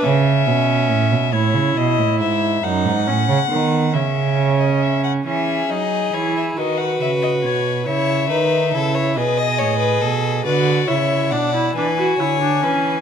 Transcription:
<<
  \new Staff \with { instrumentName = "Violin" } { \time 6/8 \key cis \phrygian \tempo 4. = 46 e''4. cis''8 dis''8 e''8 | fis''4. e''8. dis''16 e''16 fis''16 | e''8 dis''8 cis''16 e''16 dis''16 fis''16 e''16 dis''16 cis''8 | e''4. dis''4. |
\key b \dorian d''8 e''8 fis''8 gis''4. | }
  \new Staff \with { instrumentName = "Violin" } { \time 6/8 \key cis \phrygian r2. | r2. | gis'4. b'4. | cis''8 b'8 a'16 cis''16 b'16 dis''16 cis''16 b'16 a'8 |
\key b \dorian b'8 cis''8 d''8 b'8 cis''8 b'8 | }
  \new Staff \with { instrumentName = "Viola" } { \time 6/8 \key cis \phrygian cis'4. e'4. | dis'8 cis'8 b8 cis'4. | cis'8 dis'8 e'8 fis'4. | e'8 dis'8 e'8 gis'4. |
\key b \dorian fis'8 e'8 d'16 e'16 d'16 fis'16 e'16 d'16 cis'8 | }
  \new Staff \with { instrumentName = "Cello" } { \clef bass \time 6/8 \key cis \phrygian cis8 b,8 a,16 b,16 a,16 cis16 b,16 a,16 gis,8 | fis,16 gis,16 a,16 cis16 dis8 cis4. | e8 fis8 e8 dis8 cis8 b,8 | cis8 dis8 cis8 b,8 a,8 b,8 |
\key b \dorian d8 cis8 b,8 e8 d8 e8 | }
>>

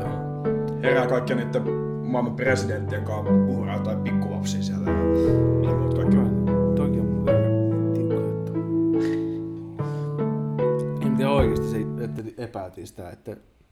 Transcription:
<<
  \new Staff \with { instrumentName = "Felt piano" } { \time 3/4 \key d \major \tempo 4 = 74 r8 a'8 b'4 a'4 | g'4 b'4. r8 | r8 a'8 b'4 b'4 | cis''4 a'4 a'8. r16 |
r8 a'8 b'4 a'4 | }
  \new Staff \with { instrumentName = "Harp" } { \clef bass \time 3/4 \key d \major d8 a8 fis'8 a8 fis'4 | g,8 d8 g8 b8 g4 | e,8 b,8 e8 g8 e4 | a,8 e8 cis'8 e'8 cis'4 |
d8 a8 fis'8 a8 fis'4 | }
>>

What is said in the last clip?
Joo. Herää kaikkia niiden maailman presidenttien kanssa uhraa tai pikkulapsia siellä ja mitä muut kaikki. Okei, niin toki on muuten aika tiukka juttu. Ei mitään oikeasti se, että epäiltiin sitä, että